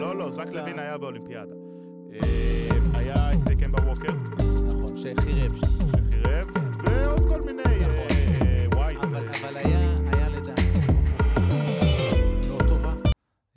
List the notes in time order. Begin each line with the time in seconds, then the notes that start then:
Already playing: F3 C4 D4 A4
2.20 E1 E3 B3 D4, kick, crash, impact, shaker
2.25 G4
2.39 shaker
2.53 shaker
2.70 A1, kick, cross-stick, shaker
2.84 mid tom, shaker
3.02 shaker
3.16 G1, kick, open hi-hat, shaker
3.33 mid tom, shaker
3.46 E1, kick, shaker
3.63 shaker
3.77 kick, cross-stick, shaker
3.95 shaker
4.08 cross-stick, mid tom, shaker
4.25 shaker
4.37 G1 F3 B3 D4, open hi-hat, shaker
4.42 G4
4.57 shaker
4.70 shaker
4.87 shaker
5.01 shaker
5.18 G1, kick, cross-stick, shaker
5.32 mid tom, shaker
5.49 shaker
5.63 F1, kick, open hi-hat, shaker
5.80 mid tom, shaker
5.94 G1, kick, shaker
6.11 shaker
6.25 kick, cross-stick, shaker
6.42 shaker
6.55 cross-stick, mid tom, shaker
6.73 shaker
6.84 F1 C4 E4 F4, cross-stick, open hi-hat, shaker
6.89 A4
7.04 shaker
7.17 kick, shaker
7.34 shaker
7.48 shaker
7.65 C2, kick, cross-stick, shaker
7.79 mid tom, shaker
7.96 shaker
8.10 E2, kick, clap, open hi-hat, shaker
8.27 mid tom, shaker
8.41 F2, kick, shaker
8.58 shaker
8.72 kick, cross-stick, shaker
8.90 shaker
9.03 cross-stick, mid tom, shaker
9.20 shaker
9.34 clap, open hi-hat, shaker
9.52 shaker
9.62 D2 F3 C4 D4, shaker
9.68 A4
9.82 shaker
9.96 shaker
10.13 F2, kick, cross-stick, shaker
10.27 shaker
10.44 shaker
10.58 F2, kick, clap, shaker
10.75 mid tom, shaker
10.89 D2, kick, reverse cymbal, shaker
11.05 shaker
11.20 kick, cross-stick, shaker
11.36 F2, cross-stick, shaker
11.50 D3 B4 D5, high tom, shaker
11.68 A4 C5, mid tom, shaker
11.81 D2 G4 B4 D5, mid tom, open hi-hat, shaker
11.98 F4 A4 C5, floor tom, shaker
12.10 E1 G3 B3 D4 E4 B4, kick, shaker
12.15 B4
12.29 shaker
12.43 open hi-hat
12.60 A1, kick, cross-stick, shaker
12.74 shaker
12.91 shaker
13.05 G1 D5, kick, shaker